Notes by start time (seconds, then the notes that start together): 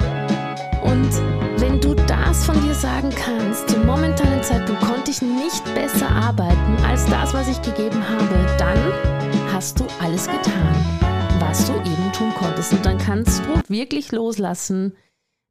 Already playing: G#3 C#4 E4 G#4
0.00 C#3 C#5 F#5, muted clean electric guitar stroke, kick, snare, closed hi-hat
0.16 G#3 C#4 E4 G#4
0.28 C#5 F#5, muted clean electric guitar stroke, snare, closed hi-hat
0.45 muted clean electric guitar stroke
0.57 C#5 F#5, closed hi-hat
0.72 C#4 E4 G#4, muted clean electric guitar stroke, kick, closed hi-hat
0.84 G#1 G#2 F#3 G#3 C4 D#4 F#4 G#4, snare
0.88 C5
1.01 muted clean electric guitar stroke, snare
1.12 G#2 F#3 G#3 C4 D#4 F#4 G#4
1.17 C5
1.29 muted clean electric guitar stroke, high tom
1.42 G#2 F#3 C4 D#4 G#4 C5, mid tom
1.58 C2
1.70 muted clean electric guitar stroke, floor tom
1.74 G#4
1.85 muted clean electric guitar stroke, floor tom
1.97 C#2 C#3 E3 G#3 C#4 E4 G#4, kick, closed hi-hat
2.26 C#2, muted clean electric guitar stroke, kick, closed hi-hat
2.41 E3 G#3 C#4 E4 G#4
2.54 G#4, muted clean electric guitar stroke, snare, closed hi-hat
2.70 muted clean electric guitar stroke
2.82 F#4, open hi-hat
2.98 C#4 E4 G#4, muted clean electric guitar stroke, closed hi-hat
3.11 C#4, closed hi-hat
3.26 muted clean electric guitar stroke, closed hi-hat
3.38 C#3 E3 G#3 C#4 E4 G#4, closed hi-hat
3.55 muted clean electric guitar stroke
3.67 C#3 E3 G#3 C#4, snare, closed hi-hat
3.83 E2, kick
3.95 muted clean electric guitar stroke, closed hi-hat
4.11 muted clean electric guitar stroke
4.23 F#2 F#3 A3 C#4 F#4 A4, kick, closed hi-hat
4.41 muted fingered electric bass stroke, snare
4.52 F#3, muted clean electric guitar stroke, kick, closed hi-hat
4.67 F#3 A3 C#4 F#4 A4, closed hi-hat
4.80 muted clean electric guitar stroke, snare, closed hi-hat
4.96 muted clean electric guitar stroke, closed hi-hat
5.09 open hi-hat
5.24 C#4 F#4 A4, muted clean electric guitar stroke
5.37 closed hi-hat
5.53 muted clean electric guitar stroke, snare, closed hi-hat
5.65 F#2 F#3 A3 C#4 F#4 A4, closed hi-hat
5.81 muted clean electric guitar stroke
5.93 F#2 F#3 A3 C#4, snare, closed hi-hat
6.09 G#2, kick
6.22 muted clean electric guitar stroke, closed hi-hat
6.37 muted clean electric guitar stroke
6.49 C#2 C#3 E3 G#3 C#4 E4 G#4, kick, closed hi-hat
6.78 C#2, muted clean electric guitar stroke, kick, closed hi-hat
6.94 E3 G#3 C#4 E4 G#4
7.06 G#4, muted clean electric guitar stroke, snare, closed hi-hat
7.23 muted clean electric guitar stroke
7.35 F#4, open hi-hat
7.50 C#4 E4 G#4, muted clean electric guitar stroke, closed hi-hat
7.63 C#4, closed hi-hat
7.79 muted clean electric guitar stroke, closed hi-hat
7.91 C#3 E3 G#3 C#4 E4 G#4, closed hi-hat
8.07 muted clean electric guitar stroke, snare
8.19 C#3 E3 G#3 C#4, snare, closed hi-hat
8.35 C#2, kick
8.48 muted clean electric guitar stroke, closed hi-hat
8.63 muted clean electric guitar stroke
8.75 C#3 E3 G#3 C#4 E4 G#4 B4, kick, closed hi-hat
8.92 muted fingered electric bass stroke
9.04 C#3, muted clean electric guitar stroke, kick, closed hi-hat
9.19 E3 G#3 C#4 E4 G#4, closed hi-hat
9.32 muted clean electric guitar stroke, snare, closed hi-hat
9.48 muted clean electric guitar stroke, closed hi-hat
9.61 closed hi-hat
9.75 C#4 E4 G#4, muted clean electric guitar stroke, kick
9.89 closed hi-hat
10.04 muted clean electric guitar stroke, closed hi-hat
10.17 C#3 E3 G#3 C#4 E4 F#4, closed hi-hat
10.28 F#4
10.33 muted clean electric guitar stroke
10.45 C#3 E3 G#3 C#4 E4, snare, closed hi-hat
10.61 E2 F#4
10.73 muted clean electric guitar stroke, snare, open hi-hat
10.84 E4
10.89 muted clean electric guitar stroke
11.00 F#2 F#3 A3 C#4 F#4 A4, kick, closed hi-hat
11.19 E4, snare
11.30 F#2, muted clean electric guitar stroke, kick, closed hi-hat
11.41 C#4 F#4
11.45 F#3 A3 C#4 F#4 A4
11.58 E4, muted clean electric guitar stroke, snare, closed hi-hat
11.74 muted clean electric guitar stroke
11.79 F#4
11.86 open hi-hat
12.01 C#4 F#4 A4, muted clean electric guitar stroke, closed hi-hat
12.14 closed hi-hat
12.30 muted clean electric guitar stroke, closed hi-hat
12.42 F#2 F#3 A3 C#4 F#4 A4, closed hi-hat
12.59 muted clean electric guitar stroke
12.71 F#2 F#3 A3 C#4, snare, closed hi-hat
12.86 F#2, kick
12.99 muted clean electric guitar stroke, closed hi-hat
13.15 muted clean electric guitar stroke
13.26 F#2 F#3 A3 C#4 F#4 G#4 A4, kick, closed hi-hat
13.43 muted fingered electric bass stroke
13.55 F#3, muted clean electric guitar stroke, kick, snare, closed hi-hat